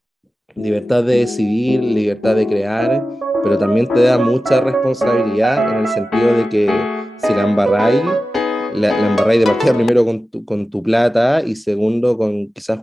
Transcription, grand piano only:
0.57 G#3 E4 F#4
1.12 G#3 E4 F#4
1.68 G#3 E4 F#4
2.23 G#3 E4 F#4
2.79 C#4 D#4 E4
3.34 C#4 D#4 E4
3.90 C#4 D#4 E4
4.45 C#4 D#4 F#4
5.01 A3 F#4 G#4
5.57 A3 F#4 G#4
6.12 A3 F#4 G#4
6.68 A3 F#4 G#4
7.23 B3 D#4 G#4
7.79 B3 D#4 G#4
8.34 B3 D#4 G#4
8.90 B3 D#4 G#4
9.45 G#3 E4 F#4

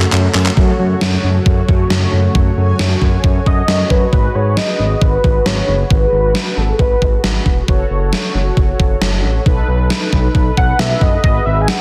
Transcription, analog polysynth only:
Already playing: F#4 A4 C#5
0.57 F#4 A4 C#5
4.13 F#4 G#4 B4
7.68 F#4 A4 C#5
9.46 D#4 A4 B4
11.24 F#4 G#4

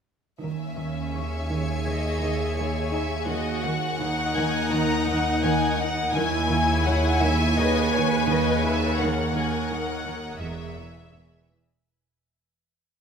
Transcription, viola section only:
0.43 C#4
1.86 G#4
3.29 F#4
4.01 D#4
6.15 E4
7.57 B4
9.00 A#4
10.42 G#4

